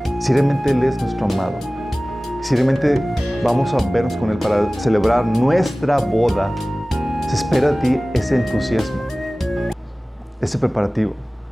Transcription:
0.05 A#1 F4 G#5, kick, closed hi-hat
0.35 F3 A#3 D#4 G#4, closed hi-hat
0.67 A#1 F3 A#3 D#4 G#4, closed hi-hat
0.99 F4 G5, closed hi-hat
1.29 F3 A#3 D#4 G4 G#4 F5, snare, closed hi-hat
1.61 D#4 G#5, closed hi-hat
1.75 F3 A#3 D#4 G#4
1.92 A#5, kick, closed hi-hat
2.07 F3 A#3 D#4 G#4
2.24 F4, closed hi-hat
2.55 G4 C#5, snare
2.76 mid tom
2.86 C2 F4 F5
2.96 floor tom
3.01 A#1
3.17 A#1 F4 C#5, kick, crash
3.31 F3 A#3 D#4 G#4
3.48 G#5, closed hi-hat
3.62 F3 A#3 D#4 F4
3.79 F2 C#4 F5, kick, closed hi-hat
4.10 F3 A#3 D#4 G#4, closed hi-hat
4.40 F3 A#3 D#4 F4 G#4, snare, closed hi-hat
4.44 G#5
4.73 C#4 G5, snare, closed hi-hat
5.03 A#1 F3 A#3 D#4 G#4 G#5, kick, closed hi-hat
5.35 C#4, closed hi-hat
5.66 snare, closed hi-hat
5.98 A#1 F4 F5, closed hi-hat
6.27 G#1 G3 C4 D#4 F4 A#4 A#5, kick, closed hi-hat
6.60 closed hi-hat
6.91 D#2 G3 C4 F4 A#4 G#5, kick, closed hi-hat
7.22 C#4, closed hi-hat
7.53 D#4 G5, snare, closed hi-hat
7.69 G3 C4 F4 A#4
7.85 C4, closed hi-hat
7.95 F5
8.16 C2 D#4 D#5, kick, closed hi-hat
8.31 G3 C4 F4 G4
8.47 C4, closed hi-hat
8.78 C5, snare, closed hi-hat
9.09 D#4 D#5, closed hi-hat
9.39 A#1 F4 C#5, kick, closed hi-hat
9.56 F3 A#3 D#4 G#4

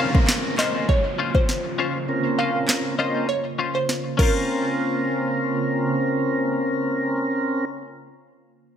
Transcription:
Already playing: C#3 A#3 C4 C#4 F4 A#4 C5, downlifter
0.00 C#4 F4 C5 F5
0.14 C4 C#4 A#4, kick
0.28 snare, clap
0.58 C4 C#4 F4 A#4 C5 D#5, snare, clap
0.74 C#4 F4 C5
0.89 C#5, kick
1.19 C#4 F4 C5
1.35 C5, muted clean electric guitar stroke, kick
1.49 snare
1.79 C#4 F4 C5
2.08 C4 C#4 A#4
2.39 C#4 F4 C5 F5
2.55 C4 C#4 A#4
2.68 snare, clap
2.99 C4 C#4 F4 A#4 C5 D#5
3.15 C#4 F4 C5
3.29 C#5
3.59 C#4 F4 C5
3.75 C5
3.89 snare
4.17 C#3 A#3 C4 C#4 F4 A#4 C5, kick, crash
4.22 C5

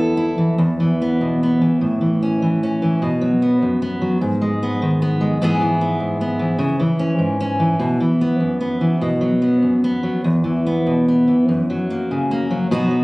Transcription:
Already playing: E2 E3 B3 E4 A4
0.17 E4
0.38 E3
0.58 E2
0.80 E3
1.02 B3
1.21 B2
1.43 B3
1.62 E3
1.81 A2
2.01 E3
2.23 C#4
2.42 E3
2.63 C#4
2.82 E3
3.02 B2
3.21 F#3
3.42 B3
3.62 F#2
3.82 B3
4.02 F#3
4.21 G#2
4.42 G#3
4.63 B3
4.82 D#3
5.02 B3
5.21 G#3
5.42 G#2 E3 B3 E4 G#4
5.61 E3
5.81 B3
6.00 G#2
6.21 B3
6.39 E3
6.59 C#3
6.80 E3
6.99 C#4
7.19 G#2
7.40 C#4
7.60 E3
7.79 B2
8.00 E3
8.21 B3
8.40 F#2
8.61 B3
8.81 E3
9.01 B2
9.21 F#3
9.42 B3
9.62 F#2
9.84 B3
10.03 F#3
10.24 E2
10.44 E3
10.67 B3
10.87 B2
11.08 B3
11.28 E3
11.49 F#2
11.70 F#3
11.90 A#3
12.11 C#3
12.31 A#3
12.51 F#3
12.71 B2 F#3 B3 D#4 F#4
12.91 F#3

